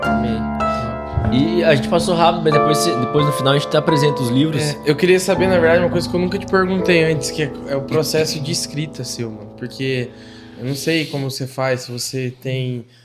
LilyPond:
<<
  \new Staff \with { instrumentName = "Grand piano" } { \time 4/4 \key a \minor \tempo 4 = 43 << { <f'' f'''>8 <e'' e'''>4. <d'' d'''>8 <c'' c'''>8 <b' b''>4 | a''1 | } \\ { r1 | r4 <e' a' b'>2. | } >> }
  \new Staff \with { instrumentName = "Grand piano" } { \clef bass \time 4/4 \key a \minor d,4 a4 <f' a'>2 | <a,, e,>1 | }
>>